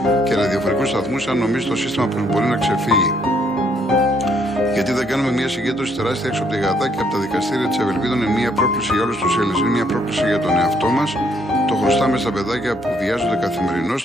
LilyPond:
<<
  \new Staff \with { instrumentName = "Upright piano" } { \time 3/4 \key des \lydian \tempo 4 = 91 << { f''8 ees''8 des''4 r4 | r8 f''8 aes''8 c'''8 bes''8 aes''8 | g''8 f''8 ees''4 r4 | r8 f''8 g''8 bes''8 aes''8 g''8 |
r8 aes''8 c'''8 ees'''8 des'''8 c'''8 | r8 ees''8 g''8 bes''8 aes''8 g''8 | f''4. ees''8 f''8 aes''8 | } \\ { <aes' c''>4 <f' aes'>4. r8 | r2. | c''4 <aes' c''>4. r8 | r2. |
r2. | r2. | <aes' c''>2~ <aes' c''>8 r8 | } >> }
  \new Staff \with { instrumentName = "Upright piano" } { \clef bass \time 3/4 \key des \lydian des,8 aes,4. f8 des8 | <aes,, aes,>8 ees4. c'8 g8 | des,8 aes,4. f8 des8 | <aes,, aes,>8 ees4. ees'8 c'8 |
des,8 aes,4. f8 des8 | <aes,, aes,>8 ees4. ees'8 c'8 | des,8 aes,4. f8 des8 | }
>>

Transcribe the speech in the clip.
και ραδιοφωνικούς σταθμούς, αν νομίζεις το σύστημα πως μπορεί να ξεφύγει. Γιατί δεν κάνουμε μια συγκέντρωση τεράστια έξω από τη Γατά και από τα δικαστήρια της Ευελπίδων είναι μια πρόκληση για όλους τους Έλληνες. Είναι μια πρόκληση για τον εαυτό μας. Το χρωστάμε στα παιδάκια που βιάζονται καθημερινώς.